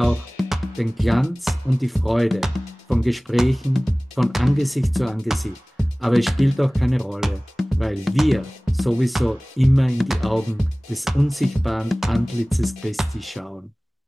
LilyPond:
\new DrumStaff \with { instrumentName = "Drums" } \drummode { \time 4/4 \tempo 4 = 125 <cymc hh bd>16 hh16 hh16 <hh tommh>16 <hc hh bd>16 <hh tommh>16 hh16 hh16 <hh bd>16 <hh tommh>16 hh16 hh16 <hc hh bd>16 hh16 hh16 hh16 | <hh bd>16 hh16 hh16 <hh tommh>16 <hc hh bd>16 <hh tommh>16 hh16 hh16 <hh bd>16 hh16 hh16 hh16 <hc hh bd>16 hh16 hh16 <hh tommh>16 | <hh bd>16 hh16 hh16 <hh tommh>16 <hc bd>16 <hh tommh>16 hh16 hh16 <hh bd>16 <hh tommh>16 hh16 hh16 <hc hh bd>16 hh16 hh16 hh16 | <hh bd>16 hh16 hh16 <hh tommh>16 <hc bd>16 <hh tommh>16 hh16 hh16 <hh bd>16 hh16 hh16 hh16 <hc hh bd>16 hh16 hh16 <hh tommh>16 |
<hh bd>16 hh16 hho16 <hh tommh>16 <hc hh bd>16 <hh tommh>16 hho16 hh16 <hh bd>16 <hh tommh>16 hho16 hh16 <hc hh bd>16 hh16 hho16 hh16 | <hh bd>16 hh16 hho16 <hh tommh>16 <hc hh bd>16 <hh tommh>16 hho16 hh16 <hh bd>16 hh16 hho16 hh16 <hc hh bd>16 hh16 hho16 <hho tommh>16 | <hh bd>16 hh16 hho16 <hh tommh>16 <hc hh bd>16 <hh tommh>16 hho16 hh16 <hh bd>16 <hh tommh>16 hho16 hh16 <hc hh bd>16 hh16 hho16 hh16 | }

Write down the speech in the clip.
auch den Glanz und die Freude von Gesprächen von Angesicht zu Angesicht, aber es spielt auch keine Rolle, weil wir sowieso immer in die Augen des unsichtbaren Antlitzes Christi schauen.